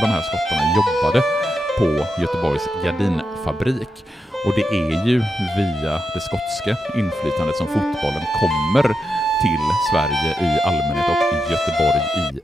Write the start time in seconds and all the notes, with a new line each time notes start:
0.04 E5
0.32 F5
0.47 G5
0.59 A5
0.75 B5
0.87 B4
1.14 D5
1.43 E5
1.57 D5
1.70 C5
1.85 D5
1.98 E5
2.25 B4
2.55 A4
2.84 C4
3.00 B3
3.14 A3
4.32 C5
4.62 D5
4.91 E5
5.19 G5
5.48 F5
5.75 E5
6.31 F5
6.58 E5
6.85 D5
7.12 C5
7.68 D4
7.96 G5
8.24 A5
8.51 C6
8.78 A#5
9.05 A5
9.59 B5
9.86 A5
10.13 G5
10.39 F5
10.94 F4
11.21 D5
11.48 E5
11.75 F5
12.02 E5